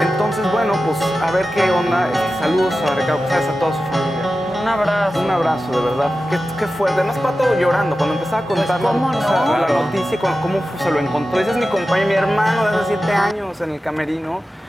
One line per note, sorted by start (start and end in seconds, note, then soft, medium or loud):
0.00 0.28 D#3 medium
0.00 0.28 F#4 medium
0.00 0.28 G#4 medium
0.00 0.24 C5 loud
0.32 0.66 A4 medium
0.44 0.70 F#3 medium
0.73 0.98 D#3 medium
0.73 1.00 G#4 medium
1.00 1.40 E3 medium
1.00 1.14 E4 medium
1.00 1.13 G#4 medium
1.00 1.14 C#5 loud
1.15 1.28 A4 loud
1.28 1.41 B4 loud
1.43 1.56 D#5 medium
1.56 1.83 A2 medium
1.56 2.11 F#4 medium
1.56 2.10 A4 medium
1.56 2.14 C#5 loud
1.86 2.12 B2 medium
2.13 2.40 A2 medium
2.13 2.40 C#5 medium
2.13 2.40 D#5 medium
2.13 2.42 F#5 loud
2.42 2.69 F#2 medium
2.42 2.56 G#5 medium
2.58 2.71 F#5 loud
2.71 2.98 G#2 medium
2.71 2.85 E5 loud
2.86 3.00 C#5 loud
2.99 3.28 C3 medium
2.99 3.29 D#5 medium
3.30 3.59 C#3 medium
3.30 3.89 G#4 medium
3.30 3.83 D#5 loud
3.61 3.90 D#3 medium
3.92 4.21 E3 medium
3.92 4.82 E4 medium
3.92 4.81 G#4 medium
3.92 4.85 C#5 medium
4.24 4.52 F#3 medium
4.54 4.83 G#3 medium
4.85 5.13 E3 medium
5.14 5.42 C#3 medium
5.14 5.64 E5 medium
5.43 5.70 B2 medium
5.73 6.00 C#3 medium
5.73 6.21 C#5 medium
6.02 6.28 D#3 soft
6.30 6.70 E3 medium
6.30 6.55 B4 medium
6.59 6.82 A4 medium
6.87 7.13 D#3 medium
6.87 7.43 G#4 medium
7.16 7.42 C#3 medium
7.43 7.69 C3 medium
7.43 7.91 C5 medium
7.71 7.98 D#3 soft
7.99 8.40 E3 medium
7.99 8.49 C#5 medium
8.50 8.56 A5 medium
8.56 8.83 E3 medium
8.56 9.13 G#5 medium
8.84 9.11 D#3 medium
9.13 9.53 C#3 medium
9.13 9.20 E5 medium
9.21 9.28 F#5 medium
9.28 9.36 E5 medium
9.36 9.44 F#5 medium
9.46 9.69 E5 medium
9.68 10.08 B2 medium
9.68 9.96 D#5 medium
9.97 10.20 C#5 medium
10.24 10.64 D#3 medium
10.24 10.72 B4 medium
10.79 11.06 C#3 medium
10.79 11.27 D#5 medium
11.06 11.33 B2 medium
11.34 11.74 G#2 medium
11.34 11.48 E5 medium
11.49 11.62 F#5 medium
11.61 11.75 E5 medium
11.76 11.90 D#5 medium
11.88 12.15 E3 medium
11.88 12.36 C#5 loud
12.17 12.44 D#3 medium
12.46 12.72 E3 medium
12.46 13.02 B4 medium
12.73 12.99 F#3 medium
13.02 13.31 E3 medium
13.02 13.16 A4 medium
13.17 13.29 F#4 medium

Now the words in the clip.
Entonces, bueno, pues a ver qué onda. Este, saludos a Ricardo Casares, a toda su familia. Un abrazo. Un abrazo, de verdad. Qué, qué fuerte. Además, Pato llorando cuando empezaba a Pues, contar la- ¿cómo o sea, no? la Claro. noticia cómo se lo encontró. Dice, es mi compañero, mi hermano de hace siete años en el camerino.